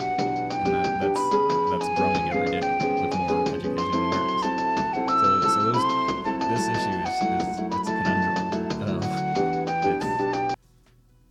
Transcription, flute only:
0.00 0.51 F#5 medium
0.50 1.17 G5 loud
1.15 1.82 B5 medium
1.80 2.33 G#5 loud
2.31 2.61 F5 medium
2.62 3.13 G5 medium
3.11 3.50 G#5 loud
3.77 4.44 C6 medium
4.42 4.95 A5 loud
4.93 5.09 F#5 medium
5.08 5.73 E6 loud
5.74 6.20 C6 loud
6.25 6.38 A5 medium
6.39 7.07 A5 loud
7.05 7.70 F#5 medium
7.70 7.84 B5 medium
7.85 8.71 A5 loud
9.01 9.64 F#5 medium
9.67 10.02 G5 medium
10.01 10.34 A5 medium
10.33 10.54 G5 loud

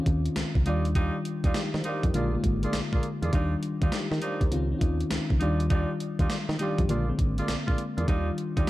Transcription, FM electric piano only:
0.00 0.61 D#3 medium
0.00 0.61 C4 medium
0.00 0.61 C#4 medium
0.00 0.61 F4 medium
0.66 1.62 D#3 medium
0.66 1.63 G3 medium
0.66 1.55 D4 medium
0.66 1.55 F4 loud
1.55 1.74 D#4 medium
1.55 1.73 G4 medium
1.75 1.84 C5 medium
1.85 2.04 G4 medium
1.85 2.03 A#4 medium
2.05 2.33 D#4 soft
2.05 2.32 G4 medium
2.14 2.29 D3 medium
2.14 2.30 G#3 medium
2.14 2.30 A#3 medium
2.14 2.30 F4 loud
2.33 2.98 D3 medium
2.33 2.98 G#3 medium
2.33 2.98 A#3 medium
2.33 2.99 F4 medium
3.33 3.91 D#3 medium
3.33 3.91 G3 medium
3.33 3.63 D4 medium
3.33 3.63 F4 medium
3.82 3.92 D4 soft
3.82 3.92 F4 medium
3.93 4.11 D#4 medium
3.93 4.11 G4 medium
4.13 4.22 G4 medium
4.13 4.22 A#4 medium
4.23 4.41 C5 medium
4.42 4.70 G4 soft
4.42 4.70 A#4 medium
4.52 4.67 D#3 medium
4.52 4.67 C4 medium
4.52 4.67 C#4 medium
4.52 4.68 F4 loud
4.71 5.35 D#3 medium
4.71 5.36 C4 medium
4.71 5.36 C#4 medium
4.71 4.76 D#4 medium
4.78 5.39 F4 medium
5.41 6.37 D#3 medium
5.41 6.38 G3 medium
5.41 6.38 D4 medium
5.41 6.38 F4 loud
6.59 6.89 D#3 medium
6.59 6.89 G3 medium
6.59 6.89 D4 medium
6.59 6.89 G4 loud
6.89 7.04 D3 medium
6.89 7.05 G#3 medium
6.89 7.05 A#3 medium
6.89 7.05 F4 loud
7.08 7.73 D3 medium
7.08 7.73 G#3 medium
7.08 7.73 A#3 medium
7.08 7.74 C4 medium
8.08 8.66 D#3 medium
8.08 8.66 G3 medium
8.08 8.66 D4 medium
8.08 8.17 D#4 medium
8.16 8.70 F4 medium

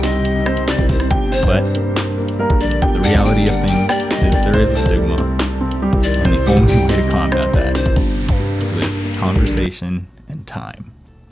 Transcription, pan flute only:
0.04 0.64 D#5 medium
0.68 0.88 D5 medium
0.90 1.10 C5 medium
1.32 1.52 C5 medium
2.61 2.81 D5 medium
3.04 3.24 F#5 loud
3.25 3.45 G5 medium
3.47 3.67 F#5 medium
3.67 3.88 G5 medium
3.89 4.10 D5 medium
4.11 4.31 D#5 medium
4.32 4.53 D5 medium
4.76 4.96 C5 medium
6.04 6.24 D5 medium
6.46 6.67 F#5 medium
6.67 6.88 G5 medium
6.89 7.50 D#5 medium
7.54 7.74 D5 medium
7.75 7.96 C5 medium

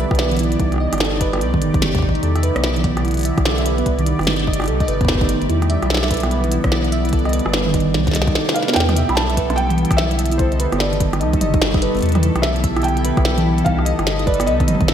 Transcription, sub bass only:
0.11 0.56 B1 loud
0.60 0.87 C2 loud
0.93 1.43 G1 medium
1.41 1.63 C2 loud
1.62 1.71 G1 medium
1.74 2.04 G1 medium
2.02 2.19 A1 medium
2.23 2.51 E2 loud
2.56 3.32 B1 loud
3.38 3.83 B1 loud
3.86 4.14 C2 loud
4.19 4.69 G1 loud
4.68 4.84 C2 loud
4.88 5.36 G1 loud
5.42 5.47 G1 medium
5.49 5.77 E2 loud
5.82 6.59 B1 loud
6.64 7.14 B1 loud
7.13 7.41 C2 loud
7.46 7.96 G1 medium
7.94 8.11 C2 loud
8.15 8.35 C2 loud
8.76 9.04 E2 loud
9.09 9.85 B1 medium
9.91 10.41 B1 loud
10.39 10.67 C2 loud
10.72 11.22 G1 loud
11.21 11.37 C2 loud
11.41 11.90 G1 loud
11.95 12.01 G1 medium
12.02 12.30 E2 loud
12.36 13.12 B1 medium
13.17 13.63 B1 loud
13.66 13.94 C2 loud
13.99 14.49 G1 loud
14.47 14.69 C2 loud
14.68 14.77 G1 medium
14.81 14.93 G1 medium

